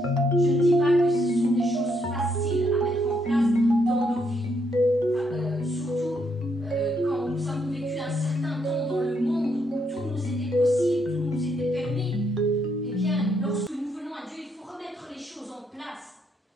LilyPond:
\new Staff \with { instrumentName = "Marimba" } { \time 7/8 \key gis \dorian \tempo 4 = 108 << { r16 eis''8 r2 r8. | r16 gis''8 r2 r8. | r4 b'8. r4. r16 | r4 cis''8. r4. r16 |
r4 cis''8. r4. r16 | r4 b'8. r4. r16 | r4 gis'8. r4. r16 | } \\ { cis8 eis'16 dis'16 eis'16 eis''16 eis'16 eis''16 b16 ais16 b16 eis''16 dis''16 eis''16 | fis,8 gis'16 fis'16 gis'16 gis''16 gis'16 gis''16 ais16 gis16 ais16 gis''16 fis''16 gis''16 | gis,8 b8. r16 fis'8 dis8 b8 b'8 | gis,8 cis'8. r16 eis'8 dis8 cis'8 cis''8 |
dis8 cis'8. r16 fis'8 ais8 cis'8 cis''8 | gis,8 b8. r16 eis'8 dis8 b8 b'8 | b,8 gis8. r16 dis'8 fis8 gis8 gis'8 | } >> }